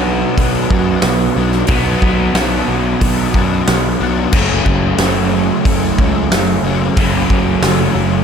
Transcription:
Already playing: picked electric bass B1, overdriven electric guitar B2 F#3 B3 D4
0.37 picked electric bass B1, overdriven electric guitar B2 F#3 B3 D4, kick, open hi-hat
0.70 picked electric bass F#2, overdriven electric guitar F#3 B3 D4, kick
1.02 picked electric bass B1, snare, open hi-hat
1.36 picked electric bass B1, overdriven electric guitar F#3 B3 D4
1.52 snare
1.67 picked electric bass B1, overdriven electric guitar B2 F#3, kick, open hi-hat
1.71 overdriven electric guitar B3 D4
2.02 picked electric bass B1, kick
2.34 picked electric bass B1, overdriven electric guitar B2 F#3 B3 D4, snare, open hi-hat
2.68 picked electric bass B1
3.00 picked electric bass B1, overdriven electric guitar B2 F#3 B3 D4, kick, open hi-hat
3.33 picked electric bass F#2, overdriven electric guitar F#3 B3 D4, kick
3.67 picked electric bass B1, snare, open hi-hat
4.00 picked electric bass B1, overdriven electric guitar F#3 B3 D4
4.33 picked electric bass F#1, overdriven electric guitar F#2 C#3 F#3 A3 C#4, kick, crash
4.66 picked electric bass F#1, kick
4.98 picked electric bass F#1, overdriven electric guitar C#3 F#3 A3, snare, open hi-hat
5.03 overdriven electric guitar C#4
5.65 picked electric bass F#1, overdriven electric guitar F#2 C#3 F#3 A3 C#4, kick, open hi-hat
5.98 picked electric bass C#2, overdriven electric guitar F#3 A3 C#4, kick
6.31 picked electric bass F#1, snare, open hi-hat
6.63 picked electric bass F#1, overdriven electric guitar A3 C#4
6.67 overdriven electric guitar F#3
6.97 picked electric bass F#1, overdriven electric guitar F#2 C#3 F#3 A3 C#4, kick, open hi-hat
7.30 picked electric bass F#1, kick
7.62 picked electric bass F#1, overdriven electric guitar C#3 F#3 A3 C#4, snare, open hi-hat
7.96 picked electric bass F#1

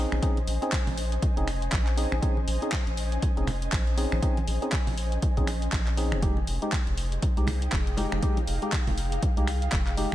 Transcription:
Already playing: synth stab C4 C#4 D#4 G#4, ambient pad C#4 C5 D#5 G#5
0.12 analog synth bass A#1, finger snap, high conga
0.22 synth stab C4 C#4 D#4 G#4, kick, closed hi-hat
0.37 closed hi-hat, high conga
0.47 analog synth bass A#1, open hi-hat
0.62 synth stab C4 C#4 D#4 G#4, closed hi-hat
0.72 kick, clap, closed hi-hat
0.87 analog synth bass A#1, open hi-hat, low conga
0.98 open hi-hat
1.12 closed hi-hat
1.22 kick, closed hi-hat
1.37 analog synth bass F1, synth stab C4 C#4 D#4 G#4, closed hi-hat
1.48 finger snap, open hi-hat
1.62 closed hi-hat
1.72 analog synth bass A#1, kick, clap, closed hi-hat
1.87 clap, closed hi-hat
1.97 synth stab C4 C#4 D#4 G#4, open hi-hat
2.12 analog synth bass A#1, finger snap, high conga
2.22 synth stab C4 C#4 D#4 G#4, kick, closed hi-hat
2.37 high conga
2.47 analog synth bass A#1, open hi-hat
2.62 synth stab C4 C#4 D#4 G#4, closed hi-hat
2.72 kick, clap, closed hi-hat
2.87 analog synth bass A#1, closed hi-hat
2.97 open hi-hat
3.12 closed hi-hat
3.22 kick, closed hi-hat
3.37 analog synth bass F1, synth stab C4 C#4 D#4 G#4, closed hi-hat
3.47 finger snap, open hi-hat, low conga
3.62 closed hi-hat
3.72 analog synth bass A#1, kick, clap, closed hi-hat
3.87 closed hi-hat
3.97 synth stab C4 C#4 D#4 G#4, open hi-hat
4.12 analog synth bass A#1, finger snap, high conga
4.22 synth stab C4 C#4 D#4 G#4, kick, closed hi-hat
4.37 closed hi-hat, high conga
4.47 analog synth bass A#1, open hi-hat
4.62 synth stab C4 C#4 D#4 G#4, closed hi-hat
4.72 kick, clap, closed hi-hat
4.87 analog synth bass A#1, open hi-hat, low conga
4.98 open hi-hat
5.12 closed hi-hat
5.22 kick, closed hi-hat
5.37 analog synth bass A#1, synth stab C4 C#4 D#4 G#4, kick, closed hi-hat, high conga
5.47 finger snap, open hi-hat
5.62 closed hi-hat
5.72 analog synth bass A#1, kick, clap, closed hi-hat
5.87 clap, closed hi-hat
5.97 synth stab C4 C#4 D#4 G#4, open hi-hat
6.12 analog synth bass F1, finger snap, high conga
6.22 synth stab G#3 D#4 G4, ambient pad D#4, kick, closed hi-hat
6.28 ambient pad G#4
6.37 high conga
6.47 analog synth bass F1, ambient pad G5, open hi-hat
6.62 synth stab G#3 D#4 G4, closed hi-hat
6.72 kick, clap, closed hi-hat
6.87 analog synth bass F1, ambient pad F5, closed hi-hat
6.98 open hi-hat
7.12 closed hi-hat
7.22 kick, closed hi-hat
7.37 analog synth bass C2, synth stab G#3 D#4 G4, closed hi-hat
7.47 finger snap, open hi-hat, high bongo, low conga
7.62 closed hi-hat
7.72 analog synth bass F1, kick, clap, closed hi-hat
7.87 closed hi-hat
7.97 synth stab G#3 D#4 G4, open hi-hat, high bongo
8.12 analog synth bass F1, finger snap, high conga
8.22 synth stab G#3 D#4 G4, kick, closed hi-hat
8.37 closed hi-hat, high bongo, high conga
8.47 analog synth bass F1, open hi-hat
8.62 synth stab G#3 D#4 G4, closed hi-hat
8.72 kick, clap, closed hi-hat
8.87 analog synth bass F1, open hi-hat, low conga
8.98 open hi-hat
9.12 closed hi-hat
9.23 kick, closed hi-hat
9.37 analog synth bass C2, synth stab G#3 D#4 G4, closed hi-hat
9.47 finger snap, open hi-hat
9.62 closed hi-hat
9.72 analog synth bass F1, kick, clap, closed hi-hat
9.87 clap, closed hi-hat
9.97 synth stab G#3 D#4 G4, open hi-hat

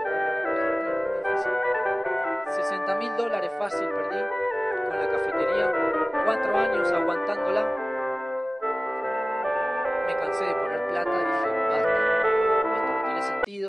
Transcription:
0.05 bassoon G2, french horn G4, clarinet A#4, flute D#5, oboe G5
0.25 clarinet A#4
0.44 bassoon G2, french horn E4, clarinet A#4, flute C#5, oboe E5
0.65 clarinet A#4
0.83 bassoon G2, clarinet A#4, flute C5
1.05 clarinet A#4
1.23 bassoon B2, french horn G4, flute B4, clarinet D5, oboe G5
1.44 french horn F#4, clarinet D5, oboe F#5
1.63 bassoon B2, french horn B4, clarinet D5, oboe B5
1.74 french horn A4, oboe A5
1.84 french horn G4, clarinet D5, oboe G5
2.03 bassoon C3, french horn F#4, flute E5, oboe F#5, clarinet G5
2.24 french horn E4, oboe E5, clarinet G5
2.46 bassoon D3, french horn D4, flute D5, oboe D5, clarinet G5
2.66 clarinet G5
2.87 bassoon D3, clarinet G5
3.09 clarinet G5
3.29 bassoon D3, clarinet F#5
3.51 clarinet F#5
3.70 bassoon G2, french horn E4, clarinet B4, oboe E5
3.91 french horn D4, clarinet B4, oboe D5
4.11 bassoon G2, french horn G4, clarinet B4, flute B4, oboe G5
4.31 french horn B4, clarinet B4, oboe B5
4.51 bassoon G2, french horn A4, clarinet B4, oboe A5
4.72 french horn F#4, clarinet B4, oboe F#5
4.90 bassoon G2, french horn G4, flute A#4, clarinet A#4, oboe G5
5.13 clarinet A#4
5.32 bassoon G2, french horn E4, clarinet A#4, flute C5, oboe E5
5.52 french horn F#4, clarinet A#4, oboe F#5
5.73 bassoon G2, french horn E4, flute A#4, clarinet A#4, oboe E5
5.93 french horn D#4, clarinet A#4, oboe D#5
6.12 bassoon A2, french horn D4, flute A4, clarinet C5, oboe D5
6.33 french horn C4, oboe C5
6.52 bassoon G2, french horn G4, flute C5, clarinet C5, oboe G5
6.73 french horn F4, oboe F5
6.93 bassoon G2, french horn E4, flute B4, clarinet B4, oboe E5
7.14 french horn D4, oboe D5
7.34 bassoon C3, french horn D4, flute C5, oboe D5, clarinet E5
7.77 french horn C4, flute A4, oboe C5, clarinet E5
7.98 flute G4
8.19 flute C5
8.61 bassoon C2, french horn C4, clarinet A4, oboe E5, flute A5
8.83 clarinet G4
9.02 french horn A3, clarinet C5, oboe E5
9.43 bassoon D2, french horn G3, clarinet D5, oboe G5
9.64 french horn B3
9.84 bassoon E2, french horn C4, clarinet C5, oboe E5, flute G5
10.04 french horn G3
10.25 clarinet G4, oboe E5
10.65 bassoon G2, french horn B3, oboe D5
10.85 french horn C4
11.05 bassoon A2, french horn D4, clarinet F4, oboe D5, flute F5
11.24 clarinet E4
11.44 french horn C4, clarinet A4, oboe E5, flute E5
11.65 french horn B3
11.84 french horn A3, clarinet B4, oboe D5
12.23 bassoon C2, french horn A3, clarinet A4, oboe E5, flute A5
12.44 french horn G3
12.64 french horn A3, clarinet E4, oboe E5, flute A5
12.83 french horn C4
13.03 french horn C4, oboe E5, flute G5
13.41 flute A5

